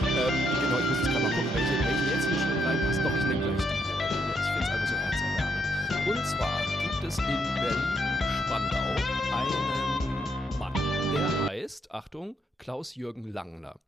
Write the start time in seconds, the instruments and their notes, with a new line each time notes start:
Already playing: tonewheel organ G4
0.00 fingered electric bass C2, clean electric guitar C3 E3 G3 D4 G4, tonewheel organ E3 C5 D5, lead electric guitar D5, kick, ride
0.26 fingered electric bass C2, clean electric guitar G3 D4 G4, lead electric guitar F5, ride
0.50 fingered electric bass C2, clean electric guitar C3 E3 G3 D4 G4, snare, ride
0.78 fingered electric bass A#1, ride
1.03 fingered electric bass C3, lead electric guitar G5, kick, ride
1.28 fingered electric bass A#2, clean electric guitar G3 D4 G4, lead electric guitar A#5, ride
1.53 fingered electric bass C2, clean electric guitar E3 G3 D4 G4, kick, snare, ride
1.58 lead electric guitar A5
1.79 fingered electric bass C2, clean electric guitar C3 E3 G3 D4 G4, lead electric guitar G5, kick, ride
2.05 fingered electric bass C2, clean electric guitar G3 D4 G4, snare
2.31 fingered electric bass C2, clean electric guitar C3 E3 G3 D4 G4, snare
2.56 fingered electric bass E2, high tom
2.82 fingered electric bass C2, kick, mid tom
2.95 mid tom
3.06 fingered electric bass C2, clean electric guitar G3 D4 G4, mid tom
3.21 floor tom
3.32 fingered electric bass G2, clean electric guitar E3 G3 D4 G4, floor tom
3.47 floor tom
3.59 fingered electric bass G1, lead electric guitar D5, kick, closed hi-hat
3.84 fingered electric bass G1, closed hi-hat
4.00 lead electric guitar E5
4.09 fingered electric bass G1, snare, closed hi-hat
4.35 fingered electric bass G1, lead electric guitar F5, closed hi-hat
4.61 fingered electric bass G1, lead electric guitar G5, kick, closed hi-hat
4.86 fingered electric bass G1, closed hi-hat
5.12 fingered electric bass G1, lead electric guitar A#5, kick, closed hi-hat
5.38 fingered electric bass G1, lead electric guitar G5, kick, closed hi-hat
5.64 fingered electric bass G1, closed hi-hat
5.89 fingered electric bass G1, lead electric guitar F5, snare, closed hi-hat
6.14 fingered electric bass G1, lead electric guitar E5, closed hi-hat
6.41 fingered electric bass G1, lead electric guitar D5, kick, closed hi-hat
6.66 fingered electric bass G1, closed hi-hat
6.92 fingered electric bass G1, kick, closed hi-hat
7.18 fingered electric bass C2, lead electric guitar E5, kick, closed hi-hat
7.44 fingered electric bass C2, snare, closed hi-hat
7.57 lead electric guitar F5
7.69 fingered electric bass C2, snare, closed hi-hat
7.94 fingered electric bass C2, lead electric guitar G5, snare, closed hi-hat
8.21 fingered electric bass C2, lead electric guitar E5, kick, snare, closed hi-hat
8.46 fingered electric bass C2, closed hi-hat
8.72 fingered electric bass C2, lead electric guitar E5, kick, closed hi-hat
8.97 fingered electric bass C2, lead electric guitar C5, kick, closed hi-hat
9.22 fingered electric bass C2, snare, closed hi-hat
9.49 fingered electric bass C2, snare, closed hi-hat
9.75 fingered electric bass C2, closed hi-hat
10.00 fingered electric bass C2, kick, closed hi-hat
10.25 fingered electric bass C2, closed hi-hat
10.51 fingered electric bass C2, kick, closed hi-hat
10.75 fingered electric bass G1, clean electric guitar G2 D3 G3 A#3 D4 G4, tonewheel organ G4 A#4 D5 G5, lead electric guitar D5, kick, closed hi-hat
11.02 fingered electric bass G1, closed hi-hat
11.16 lead electric guitar E5
11.27 fingered electric bass G1, clean electric guitar G2 D3 G3 A#3 D4 G4, snare, closed hi-hat